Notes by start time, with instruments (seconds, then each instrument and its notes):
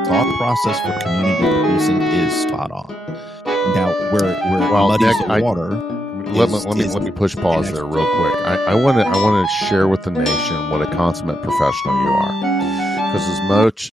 Already playing: steel-string acoustic guitar E3 G3 G4
0.07 steel-string acoustic guitar C#4
0.12 harmonica G#5 A#5 C#6
0.26 steel-string acoustic guitar E2 G#4
0.49 harmonica B5
0.64 steel-string acoustic guitar G#3
0.68 harmonica C#5 E5 G#5
0.84 steel-string acoustic guitar G#2, harmonica F#5
1.05 harmonica E5
1.18 steel-string acoustic guitar A2
1.23 harmonica C#5
1.39 steel-string acoustic guitar B2 D#3 A3 D#4 F#4, harmonica B4
1.63 harmonica G#4
1.75 steel-string acoustic guitar A3
1.80 harmonica F#4
1.95 steel-string acoustic guitar D#3, harmonica F#4
2.32 steel-string acoustic guitar D#4
2.53 steel-string acoustic guitar E2
2.89 steel-string acoustic guitar G#3
3.08 steel-string acoustic guitar E3
3.46 steel-string acoustic guitar D4, harmonica F#4 G#4 B4
3.65 steel-string acoustic guitar B2
3.85 harmonica D5
4.01 steel-string acoustic guitar G#3
4.21 steel-string acoustic guitar E3, harmonica E5
4.41 harmonica G5
4.58 steel-string acoustic guitar D4, harmonica F#5 G#5 B5
4.78 steel-string acoustic guitar E2
4.97 harmonica B5
5.14 steel-string acoustic guitar G#3
5.35 steel-string acoustic guitar E3
5.71 steel-string acoustic guitar D4
5.89 steel-string acoustic guitar B2
6.26 steel-string acoustic guitar G#3
6.45 steel-string acoustic guitar E3
6.82 steel-string acoustic guitar D4
7.01 steel-string acoustic guitar E2
7.37 steel-string acoustic guitar G#3
7.56 steel-string acoustic guitar E3
7.94 steel-string acoustic guitar D4, harmonica B4
8.13 steel-string acoustic guitar B2
8.33 harmonica D5
8.49 steel-string acoustic guitar G#3
8.69 steel-string acoustic guitar E3, harmonica E5
8.87 harmonica G5
9.04 steel-string acoustic guitar B3, harmonica B5
9.14 steel-string acoustic guitar D4
9.25 steel-string acoustic guitar E2
9.44 harmonica G#5
9.61 steel-string acoustic guitar G#3
9.81 steel-string acoustic guitar E3
10.15 steel-string acoustic guitar B3
10.26 steel-string acoustic guitar D4
10.35 steel-string acoustic guitar B2
10.73 steel-string acoustic guitar G#3
10.92 steel-string acoustic guitar E3
11.28 steel-string acoustic guitar D4
11.48 steel-string acoustic guitar A2, harmonica B5
11.69 harmonica C#6
11.85 steel-string acoustic guitar G3, harmonica B5
12.05 steel-string acoustic guitar E3, harmonica A#5
12.23 harmonica A5
12.42 steel-string acoustic guitar C#4, harmonica F#5
12.61 steel-string acoustic guitar E2, harmonica A5
12.80 harmonica F#5
12.97 steel-string acoustic guitar G3, harmonica A5
13.15 steel-string acoustic guitar E3
13.50 steel-string acoustic guitar C#4